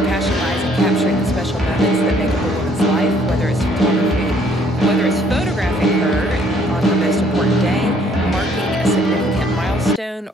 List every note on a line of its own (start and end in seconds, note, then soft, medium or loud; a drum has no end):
0.00 0.26 D2 medium
0.08 0.25 D3 medium
0.08 0.26 A3 medium
0.08 0.26 D4 medium
0.08 kick medium
0.08 open hi-hat soft
0.27 0.57 E1 medium
0.27 0.57 E2 loud
0.27 0.58 B2 loud
0.27 0.58 E3 loud
0.27 kick loud
0.27 crash loud
0.59 0.76 E1 medium
0.59 0.73 E2 medium
0.59 0.74 B2 medium
0.77 1.07 G1 medium
0.77 1.08 G2 medium
0.77 1.09 D3 medium
0.77 1.09 G3 medium
0.77 snare loud
0.77 open hi-hat medium
0.94 snare soft
1.09 1.27 E1 medium
1.09 1.24 E2 medium
1.09 1.24 B2 medium
1.27 1.57 E1 medium
1.27 1.54 E2 medium
1.27 1.53 B2 medium
1.27 kick medium
1.27 open hi-hat medium
1.60 1.77 E1 medium
1.60 1.77 E2 medium
1.60 1.77 B2 medium
1.60 1.77 E3 medium
1.60 kick loud
1.78 2.08 A1 loud
1.78 2.09 A2 loud
1.78 2.09 E3 loud
1.78 2.09 A3 loud
1.78 snare loud
1.78 open hi-hat medium
2.09 2.27 D2 loud
2.09 2.28 D3 medium
2.09 2.28 A3 loud
2.09 2.28 D4 loud
2.09 kick loud
2.28 2.58 E1 medium
2.28 2.59 E2 medium
2.28 2.60 B2 medium
2.28 2.60 E3 loud
2.28 kick loud
2.28 open hi-hat medium
2.59 2.77 E1 medium
2.59 2.75 E2 medium
2.59 2.75 B2 medium
2.78 3.08 G1 medium
2.78 3.10 G2 medium
2.78 3.10 D3 medium
2.78 3.10 G3 loud
2.78 snare loud
2.78 open hi-hat medium
3.10 3.27 E1 medium
3.10 3.25 E2 medium
3.10 3.26 B2 medium
3.28 3.59 E1 medium
3.28 3.55 E2 medium
3.28 3.55 B2 medium
3.28 kick medium
3.28 open hi-hat medium
3.59 3.77 E1 loud
3.59 3.78 E2 medium
3.59 3.77 B2 medium
3.59 3.77 E3 medium
3.59 kick loud
3.78 4.08 A1 loud
3.78 4.09 A2 loud
3.78 4.10 E3 loud
3.78 4.09 A3 loud
3.78 snare loud
3.78 open hi-hat medium
4.09 4.29 D2 loud
4.09 4.28 D3 loud
4.09 4.29 A3 loud
4.09 4.29 D4 loud
4.09 kick loud
4.29 4.59 E1 loud
4.29 4.60 E2 loud
4.29 4.61 B2 loud
4.29 4.61 E3 loud
4.29 kick loud
4.29 open hi-hat medium
4.61 4.79 E1 medium
4.61 4.76 E2 medium
4.61 4.77 B2 medium
4.78 5.10 G1 medium
4.78 5.10 G2 loud
4.78 5.11 D3 medium
4.78 5.11 G3 medium
4.78 snare loud
4.78 open hi-hat medium
4.97 snare soft
5.11 5.29 E1 medium
5.11 5.26 E2 medium
5.11 5.27 B2 medium
5.29 5.61 E1 medium
5.29 5.56 E2 medium
5.29 5.56 B2 medium
5.29 kick medium
5.29 open hi-hat medium
5.61 5.80 E1 loud
5.61 5.80 E2 medium
5.61 5.80 B2 medium
5.61 5.79 E3 loud
5.61 kick loud
5.80 6.11 A1 loud
5.80 6.12 A2 loud
5.80 6.12 E3 loud
5.80 6.11 A3 loud
5.80 snare loud
5.80 open hi-hat medium
6.12 6.30 D2 medium
6.12 6.31 D3 medium
6.12 6.31 A3 loud
6.12 6.31 D4 medium
6.12 kick loud
6.30 6.62 E1 loud
6.30 6.62 E2 loud
6.30 6.62 B2 medium
6.30 6.63 E3 loud
6.30 kick loud
6.30 open hi-hat medium
6.48 snare soft
6.63 6.81 E1 medium
6.63 6.78 E2 medium
6.63 6.79 B2 medium
6.82 7.12 G1 medium
6.82 7.13 G2 medium
6.82 7.13 D3 medium
6.82 7.14 G3 medium
6.82 snare loud
6.82 open hi-hat medium
6.99 snare soft
7.14 7.32 E1 medium
7.14 7.29 E2 medium
7.14 7.29 B2 medium
7.32 7.63 E1 medium
7.32 7.58 E2 medium
7.32 7.58 B2 medium
7.32 snare medium
7.49 snare medium
7.64 7.82 E1 medium
7.64 7.83 E2 medium
7.64 7.83 B2 medium
7.64 7.83 E3 loud
7.73 high tom medium
7.82 8.13 G1 loud
7.82 8.14 G2 medium
7.82 8.15 D3 medium
7.82 8.15 G3 loud
7.82 mid tom medium
8.13 8.32 A#1 medium
8.13 8.33 A#2 medium
8.13 8.34 F3 medium
8.13 8.34 A#3 loud
8.13 floor tom loud
8.23 floor tom medium
8.32 8.63 E1 medium
8.32 8.65 E2 medium
8.32 8.66 B2 loud
8.32 8.66 E3 loud
8.32 8.66 G5 medium
8.32 kick medium
8.32 crash loud
8.49 snare soft
8.66 8.83 E1 medium
8.66 8.81 E2 medium
8.66 8.81 B2 medium
8.66 8.84 E5 medium
8.84 9.14 G1 medium
8.84 9.15 G2 medium
8.84 9.15 D3 medium
8.84 9.16 G3 loud
8.84 9.02 D5 medium
8.84 snare loud
8.84 open hi-hat medium
9.04 9.19 G4 medium
9.17 9.34 E1 medium
9.17 9.32 E2 medium
9.17 9.32 B2 medium
9.17 9.36 B4 medium
9.34 9.65 E1 medium
9.34 9.61 E2 medium
9.34 9.61 B2 medium
9.34 9.52 G4 medium
9.34 kick medium
9.34 open hi-hat medium
9.53 9.69 E4 medium
9.67 9.84 E1 medium
9.67 9.85 E2 medium
9.67 9.85 B2 medium
9.67 9.85 E3 medium
9.67 kick loud
9.84 9.96 A1 medium
9.84 9.96 A2 medium
9.84 9.96 E3 loud
9.84 9.96 A3 loud
9.84 snare loud
9.84 open hi-hat soft
9.89 9.96 D4 medium